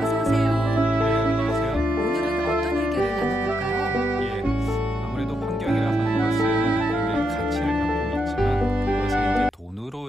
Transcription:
Already playing: upright bass A1, harmonium A3 C#4 G4, cello E4
0.02 grand piano A4, accordion E5
0.26 upright bass A1, grand piano C#4, cello E4
0.51 grand piano E4
0.65 accordion D5
0.76 grand piano C#4, accordion E5
1.00 grand piano A4
1.24 grand piano C#4
1.37 accordion C#5
1.48 grand piano A4, accordion E5
1.73 upright bass D2, harmonium F3 D4 E5, grand piano D4, cello F4, accordion D5
1.97 grand piano A4
2.22 grand piano D4
2.47 grand piano A4, accordion E5
2.72 grand piano D4, accordion D5
2.95 upright bass G1, harmonium G3 B4 F#5, grand piano G4, cello G4
3.21 grand piano B3
3.46 grand piano G4, accordion E5
3.72 accordion F#5
3.94 grand piano B3
4.18 grand piano G4
4.44 upright bass A1, harmonium G3 A3 C#4, grand piano C#4, cello F#4
4.68 grand piano A4
5.17 grand piano C#4
5.42 grand piano A4
5.65 upright bass A1, grand piano C#4, cello E4, accordion G5
5.91 grand piano E4
6.05 accordion A5
6.15 grand piano C#4, accordion F#5
6.40 grand piano A4, accordion G5
6.64 grand piano C#4
6.80 accordion A5
6.89 grand piano A4, accordion F5
7.12 upright bass D2, harmonium E3 F3 D4, grand piano D4, cello D4
7.38 grand piano A4
7.55 accordion G5
7.64 grand piano D4
7.68 accordion A5
7.89 grand piano A4
8.13 grand piano D4, accordion F#5
8.36 upright bass G1, harmonium G3 B4 F#5, cello D4, grand piano G4
8.61 grand piano B3
8.87 grand piano G4, accordion G5
9.12 accordion F#5
9.35 grand piano B3

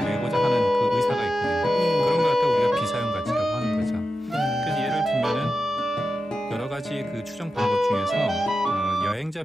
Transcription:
0.00 steel-string acoustic guitar E2 E3 G#3 D4 G#4
0.34 steel-string acoustic guitar G#3, harmonica B4
0.55 steel-string acoustic guitar E3
0.90 harmonica B4
1.08 steel-string acoustic guitar B2, harmonica G#4
1.44 steel-string acoustic guitar D4
1.63 steel-string acoustic guitar E3 G#3, harmonica B4
1.99 steel-string acoustic guitar G#4
2.18 steel-string acoustic guitar E2 D4, harmonica B4
2.53 steel-string acoustic guitar G#3
2.72 steel-string acoustic guitar E3, harmonica D5
3.26 steel-string acoustic guitar B2 D#4, harmonica D#5
3.61 steel-string acoustic guitar A3
3.82 steel-string acoustic guitar D#3
4.33 steel-string acoustic guitar E2 D4, harmonica G5
4.69 steel-string acoustic guitar G#3
4.88 steel-string acoustic guitar E3, harmonica G5
5.06 harmonica E5
5.24 harmonica A4 B4 D5
5.42 steel-string acoustic guitar B2
5.78 steel-string acoustic guitar D4
5.97 steel-string acoustic guitar E3 G#3
6.31 steel-string acoustic guitar G#4
6.51 steel-string acoustic guitar E2 D4
6.85 steel-string acoustic guitar G#3
7.04 steel-string acoustic guitar E3
7.57 steel-string acoustic guitar B2, harmonica F#4 G#4 B4
7.93 steel-string acoustic guitar D4, harmonica D5
8.10 steel-string acoustic guitar E3 G#3, harmonica E5
8.29 harmonica G5
8.46 steel-string acoustic guitar G#4, harmonica B5
8.65 steel-string acoustic guitar E2 D4, harmonica D6
9.00 steel-string acoustic guitar G#3

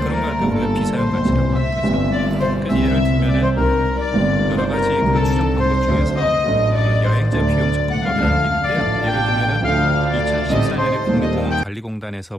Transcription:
Already playing: double bass D2, grand piano D2 D3 G3 A#3 D4 A4, violin section C5
0.00 bandoneon C5
0.12 violin section A#4, bandoneon A#4
0.39 double bass G1, grand piano G1 G2 G3 A#3 D4
0.43 grand piano A4
0.54 violin section A4, bandoneon A4
0.97 double bass A#1, violin section C5, bandoneon C5
1.06 grand piano A1
1.12 grand piano A#1
1.19 grand piano B1
1.25 grand piano C2 C3 E3 G3 C4 G4, double bass C2
1.55 bandoneon E5, violin section E5
1.82 grand piano G1 G2 E3 G3 C4 G4, double bass G1
2.12 bandoneon D5, violin section D5
2.40 bandoneon C5, violin section C5
2.69 grand piano C2 C3 E3 G3 C4, double bass C2, bandoneon E5, violin section E5
2.73 grand piano G4
3.27 violin section D5, bandoneon D5
3.42 violin section C5, bandoneon C5
3.55 grand piano C2 C3 D#3 C4 D4 G4, double bass C2, violin section A#4, bandoneon A#4
3.99 violin section D5, bandoneon D5
4.12 double bass G1, grand piano G1 G2 D#3 C4 D4
4.16 grand piano G4
4.58 bandoneon C5, violin section C5
4.70 violin section A#4, bandoneon A#4
4.99 double bass C2, grand piano C2 C3 D#3 C4 D4
5.03 grand piano G4
5.14 bandoneon A4, violin section A4
5.60 violin section C5, bandoneon C5
5.87 double bass D2, grand piano D2 D3 F#3 A3 D4 A4
6.15 violin section D#5, bandoneon D#5
6.44 double bass A1, grand piano A1 A2 F#3 A3 D4
6.48 grand piano A4
6.74 violin section D5, bandoneon D5
7.03 violin section C5, bandoneon C5
7.31 double bass D2, grand piano D2 D3 F#3 A3 D4 A4, violin section D5, bandoneon D5
7.90 double bass C2, violin section F#5, bandoneon F#5
7.98 grand piano B1
8.04 grand piano C2, bandoneon F5, violin section F5
8.12 grand piano C#2
8.18 double bass D2, grand piano D2 D3 F3 A3 D4 A4, string section D4 F4 A4
8.63 violin section D5, bandoneon D5
8.74 grand piano A1 A2 F3 A3 D4, double bass A1, string section D4 F4 A4
8.78 grand piano A4
9.06 violin section G5, bandoneon G5
9.61 grand piano D2 D3 F3 A3 D4 A4, double bass D2, string section D4 F4 A4, bandoneon F5
9.65 violin section F5
10.08 violin section D5, bandoneon D5
10.49 grand piano A1 A2 G3 C4 D#4 A4, double bass A1, string section C4 G4 A4, bandoneon D#5, violin section D#5
10.64 bandoneon D5, violin section D5
10.78 bandoneon C5, violin section C5
11.06 grand piano D#1 D#2 G3 C4 D#4 A4, double bass D#2, string section C4 G4 A4
11.22 bandoneon D#5, violin section D#5
11.51 bandoneon G5, violin section G5

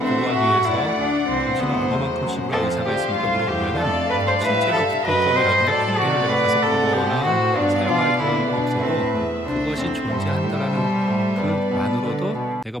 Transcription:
Already playing: violin section F#5
0.00 lute C3 A3 E4, cello section C3, viola section A3, cello C4, violin section E5
0.33 lute A2, cello section A2, cello F#4
0.65 lute F#2, cello section F#2, viola section A3, cello E4, violin section D5
0.97 cello section D2, lute D2, cello D4
1.28 cello section C2, viola section E3, cello C4, violin section C5
1.60 lute D2, cello section D2, cello B3
1.90 cello section E2, lute E2, viola section F#3, cello A3
2.22 cello section F#2, lute F#2
2.50 viola section F3, lute A3 C4 F4, cello A4, violin section C5 F5
2.54 cello section F2, lute F2
2.84 cello section D2, lute D2, cello G4
3.15 cello section C2, viola section A3, cello F4
3.47 lute E2, cello section E2, cello G4
3.74 lute A3 D4 A4
3.78 lute F2, cello section F2, viola section A3, cello A4, violin section D5 F5
4.10 lute G2, cello section G2, cello B4
4.27 cello C5
4.42 lute A2, cello section A2, viola section G3, cello B4, violin section E5
4.73 lute G2, cello section G2, cello A4
5.00 lute A3 F#4
5.04 lute F#2, cello section F#2, viola section F#3, cello B4, violin section D#5
5.35 lute G2, cello section G2, cello C5
5.67 cello section A2, lute A2, viola section F#3, cello A4, violin section D5 A5
5.98 lute C3, cello section C3, cello F#4
6.30 lute A2, cello section A2, viola section A3, cello B4, violin section F#5
6.62 lute C3, cello section C3, cello A4
6.93 lute B2, cello section B2, viola section C4, cello G4, violin section C5
7.24 lute A2, cello section A2, cello F#4
7.52 lute B3 D4 F4
7.57 lute G2, cello section G2, viola section B3, cello D4, violin section D5 F5
7.87 cello section B2, lute B2, cello F4
8.19 lute D3, cello section D3, cello E4, violin section B4 D5
8.50 cello section B2, lute B2, cello D4
8.79 lute A3 E4, cello C4, violin section E5
8.83 lute A2, cello section A2, viola section A3
9.14 cello section E2, lute E2, cello A3
9.46 cello section C2, viola section A3, cello D4, violin section C5
9.78 cello section E2, lute E2, cello C4
10.08 cello section G2, lute G2 C4 E4, cello G3, viola section G3, violin section C5 E5
10.43 cello section A2, lute A2
10.75 cello section B2, lute B2
11.07 cello section A2, lute A2
11.36 lute G2 B3 D4, cello section G2, viola section B3, violin section B4 D5
11.71 lute B2, cello section B2
12.04 lute D3, cello section D3
12.35 lute B2, cello section B2

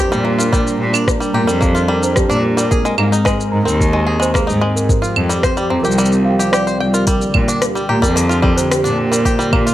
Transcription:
Already playing: analog synth pad G3 D4 A#4, celesta A#4 C5 A#5
0.00 five-string banjo G4, celesta G4
0.11 cello A#2, five-string banjo G3, shaker
0.25 five-string banjo A#3
0.38 five-string banjo F4, celesta A#4, shaker
0.53 five-string banjo G3, celesta A#4, kick, shaker
0.67 shaker
0.80 cello A#2
0.93 five-string banjo D4, claves, shaker
1.08 kick, cross-stick, shaker
1.20 five-string banjo G3, shaker
1.34 cello A#2, five-string banjo G4, celesta A#5
1.47 cello F2, five-string banjo G3, celesta A#4, shaker
1.61 five-string banjo A#3, kick, shaker
1.75 five-string banjo F4, shaker
1.88 five-string banjo G3
2.03 celesta C5, shaker
2.15 celesta G4, kick, cross-stick, shaker
2.29 cello A#2, five-string banjo D4, shaker
2.57 five-string banjo G3, celesta A#4, shaker
2.71 analog synth pad G#3 C4, five-string banjo G#4, celesta A#4, kick, shaker
2.85 five-string banjo G#3, shaker
2.98 cello G#2, five-string banjo A#3, claves
3.12 five-string banjo D#4, shaker
3.25 five-string banjo G#3, kick, cross-stick, shaker
3.40 shaker
3.52 cello G#2, celesta A#5
3.65 cello D#2, five-string banjo C4, celesta A#4, shaker
3.80 kick, shaker
3.93 five-string banjo G#3
4.07 five-string banjo G#4
4.20 five-string banjo G#3, celesta C5, shaker
4.34 five-string banjo A#3, celesta G#4, kick, cross-stick, shaker
4.47 cello G#2, five-string banjo D#4, shaker
4.61 five-string banjo G#3
4.75 celesta A#4, shaker
4.88 analog synth pad F3 G4, celesta A#4, kick, shaker
5.02 five-string banjo F4, shaker
5.16 cello F2, claves
5.29 five-string banjo G3, shaker
5.43 five-string banjo C5, kick, cross-stick, shaker
5.57 five-string banjo G3, shaker
5.70 cello F2, five-string banjo C4, celesta A#5
5.83 cello C2, five-string banjo G4, celesta A#4, shaker
5.91 shaker
5.98 five-string banjo G3, shaker
6.05 shaker
6.12 shaker
6.25 celesta F5
6.39 five-string banjo G4, shaker
6.52 five-string banjo G4, celesta D5, cross-stick, shaker
6.67 five-string banjo C5, shaker
6.80 cello C2, five-string banjo G5
6.93 five-string banjo F4, celesta A#4, shaker
7.07 analog synth pad D3 A#3 G4, five-string banjo G3, celesta A#4, kick, open hi-hat, shaker
7.22 shaker
7.34 cello A#2, kick, claves
7.48 five-string banjo D4, open hi-hat, shaker
7.62 cross-stick, open hi-hat, shaker
7.75 five-string banjo G3, shaker
7.89 cello A#2, five-string banjo G4, celesta A#5
8.02 cello F2, five-string banjo G3, celesta A#4, kick, open hi-hat, shaker
8.16 five-string banjo A#3, open hi-hat, shaker
8.29 five-string banjo F4, shaker
8.42 five-string banjo G3, kick
8.57 celesta C5, open hi-hat, shaker
8.71 celesta G4, cross-stick, open hi-hat, shaker
8.84 cello A#2, five-string banjo D4, open hi-hat, shaker
9.11 five-string banjo G3, celesta A#4, open hi-hat, shaker
9.24 five-string banjo G4, celesta A#4, kick, open hi-hat, shaker
9.39 five-string banjo G3, shaker
9.53 cello A#2, five-string banjo A#3, kick, claves
9.67 five-string banjo F4, open hi-hat, shaker

